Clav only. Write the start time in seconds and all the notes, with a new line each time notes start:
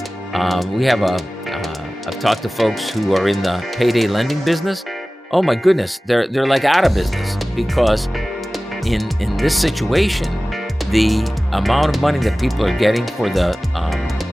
0.33 F4 A4 A#4 D5
0.90 F4 A4 A#4 F5
1.46 F4 A4 A#4 D5
2.59 F4 G4 A#4 D5
3.16 F4 G4 A#4 D5
3.62 F4 G4 A#4 D5
4.18 F4 G4 A#4 D5
4.86 F4 G4 A#4 D5
5.43 F4 G4 A#4 F5
6.45 F4 G4 A#4 E5
6.56 F4 G4 A#4 C5
7.12 F4 A4 A#4 D5
7.69 F4 A4 A#4 D5
8.15 F4 A4 A#4 D5
8.71 F4 A4 A#4 D5
9.39 F4 A4 A#4 D5
9.95 F4 A4 A#4 F5
10.52 F4 A4 A#4 D5
11.65 F4 G4 A#4 D5
12.22 F4 G4 A#4 D5
12.67 F4 G4 A#4 D5
13.24 F4 G4 A#4 D5
13.92 F4 G4 A#4 D5